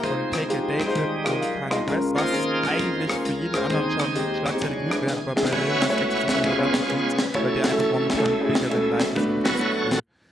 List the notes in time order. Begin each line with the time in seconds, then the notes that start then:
0.02 F1 G#3 C4 D#4 F4 G#4 C5, kick, closed hi-hat
0.33 cross-stick, closed hi-hat
0.48 A#1 G#3 D#4 F4 G4, closed hi-hat
0.79 G3 G#3 D#4, kick, cross-stick, closed hi-hat
0.85 G#3 D#4 F4 C5
0.95 G#1, kick, closed hi-hat
1.24 G#3 D#4 F4 A#4 D#5, cross-stick, closed hi-hat
1.40 B1 F5, closed hi-hat
1.70 C2 G#3 D#4 F4 D#5 C6, cross-stick, closed hi-hat
1.86 C#2 C#3 G#3 C#4 F4 A#4, kick, closed hi-hat
2.16 F3 A#3 D#4 F4 G#4 C5, cross-stick, closed hi-hat
2.32 G#1 G#3 C#4 F4 A#4, closed hi-hat
2.63 kick, cross-stick, closed hi-hat
2.69 G#3 C#4 F4 A#4
2.79 F2 F3 A#3 D#4 F4 G#4 C5, kick, closed hi-hat
3.07 D#2 G#3 C#4 F4 A#4, cross-stick, closed hi-hat
3.25 C#2 F4 A#4, closed hi-hat
3.53 D2 G#3 C#4 F4 C5, cross-stick, closed hi-hat
3.69 D#2 D#3 G#3 C4 D#4 C5, kick, closed hi-hat
3.74 G#4
3.99 cross-stick, closed hi-hat
4.14 D#2 G#3 C4 D#4 G4, closed hi-hat
4.46 G#4 C#5, kick, cross-stick, closed hi-hat
4.52 G#3 C4 D#4 G4
4.61 E2 E3 F#3 G#3 D4, kick, closed hi-hat
4.89 G#3 D4 E4 B4, cross-stick, closed hi-hat
5.07 G1, snare
5.35 G#1 G#3 D4 E4 G#4, snare
5.45 snare
5.51 A1 A2 A3 B3 C#4 E4 F#4 C#5 E5, kick, crash
5.82 B1, snare, ride bell
5.89 A3 C#4 E4 F#4 C#5
5.98 C#2, ride bell
6.28 D2, kick, snare, ride bell
6.35 A3 C#4 E4 F#4 E5
6.43 C#2 C#3 G#3 B3 F4 G#4 C#5, kick, ride bell
6.58 B3 C#4 F4 G#4 C#5
6.74 snare, ride bell
6.87 F1 B3 C#4 F4 G#4 B4, ride bell
7.19 B4, snare, ride bell
7.34 F#1 A3 C#4 E4 F#4 A4 C#5, kick, ride bell
7.64 B1, snare, ride bell
7.71 A3 C#4 E4 F#4 A4
7.80 A1, ride bell
8.09 F#1 G#3 A3 E4, kick, snare, ride bell
8.16 A3 C#4 E4 F#4 A4
8.25 C#2, kick, ride bell
8.40 A3 C#4 E4 F#4 G#4
8.55 snare, ride bell
8.70 C#2 A3 C#4 E4 F#4 A4, ride bell
9.00 snare, ride bell
9.15 D2 D3 A3 B3 D4 F#4 B4, kick, ride bell
9.44 C#2 F#3 B3 E4 F#4 A4 C#5, snare, ride bell
9.53 A3 B3 D4 F#4 B4
9.61 B1, ride bell
9.91 G#1, kick, snare, ride bell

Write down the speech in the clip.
von Take a Day Trip und Kanye West, was eigentlich für jeden anderen schon Schlagzeile genug wäre, aber bei Lil Nas X ist das nur eine Randnotiz, weil der einfach momentan bigger than life ist, habe ich das Gefühl.